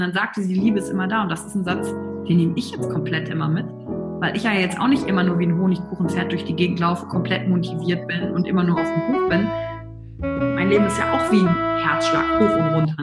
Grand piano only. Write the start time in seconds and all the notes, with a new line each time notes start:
0.58 C#2 C#3
0.63 G#3 E4
0.68 B4
1.65 F#2 C#3
1.71 G#3 E4
1.77 A#4
2.78 B2 F#3 A3 D4
2.83 C#5
3.86 E2 E3 G#3 F#4
3.91 D5
4.43 E5
4.55 F#5
4.70 G#5
4.83 B5
4.91 C#2 C#3
4.96 G#3 E4
5.02 B4
6.04 F#2 C#3 G#3 E4 A#4
7.12 B2 F#3 A3 D4 C#5
7.67 F#5
7.94 D5
8.20 E2 E3 G#3 F#4 D5
10.73 B3 E4 A4 C#5